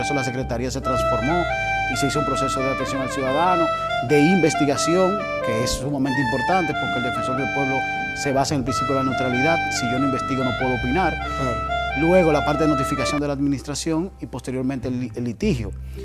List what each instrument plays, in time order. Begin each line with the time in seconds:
Already playing: pipe organ G2 D3, harp A#4 C5 D5 E5 G5, fiddle G5, shawm G5
0.82 pipe organ G2 D3, fiddle E5, harp E5, shawm E5
1.04 harp E5
1.22 shawm G5
1.29 shawm F5
1.48 harp G5, fiddle G5, shawm G5
1.93 fiddle F5, shawm F5
2.15 fiddle E5, shawm E5, harp E5
2.36 harp E5
2.59 harp D5, shawm D5
2.80 shawm C5
2.87 shawm D5
2.94 shawm C5
3.03 shawm D5
3.11 shawm C5
3.20 shawm D5
3.27 harp C5, fiddle C5, shawm C5
3.45 harp E5, fiddle E5, shawm E5
3.67 harp E5
3.88 harp F5, fiddle F5, shawm F5
4.10 shawm G5, harp G5, fiddle G5
4.32 harp G5
4.54 fiddle F5, shawm F5, harp F5
4.75 shawm E5, fiddle E5, harp E5
5.20 shawm D5, fiddle D5, harp D5
5.41 harp C5, shawm C5, fiddle C5
6.04 pipe organ G2 D3, harp A5, fiddle A5
6.09 shawm A5
6.14 harp A5, shawm A#5
6.19 fiddle A5
6.23 shawm A5
6.48 fiddle G5
6.52 shawm G5
6.63 harp G5, fiddle G5
6.71 fiddle F5, harp F5, shawm F5
7.14 fiddle E5, shawm E5, harp E5
7.37 fiddle G5, harp G5, shawm G5
8.23 harp F5
8.67 harp E5, shawm E5, fiddle E5
9.10 harp F5, fiddle F5, shawm F5
9.31 fiddle G5, harp G5, shawm G5
9.75 fiddle F5, harp F5, shawm F5
9.96 harp E5, fiddle E5, shawm E5
10.18 harp E5, fiddle E5
10.40 harp F5, shawm F5
10.60 harp G5, shawm G5, fiddle G5
11.20 shawm F5
11.25 pipe organ G2 D3, fiddle E5, harp E5, shawm E5
11.69 fiddle F5, shawm F5, harp F5
11.90 harp G5, shawm G5, fiddle G5
12.06 harp G5
12.18 harp G5
12.33 fiddle F5, shawm F5, harp F5
12.53 shawm E5, fiddle E5, harp E5
12.77 harp E5
12.97 shawm D5, fiddle D5, harp D5
13.05 harp D5
13.10 harp D5
13.14 fiddle D5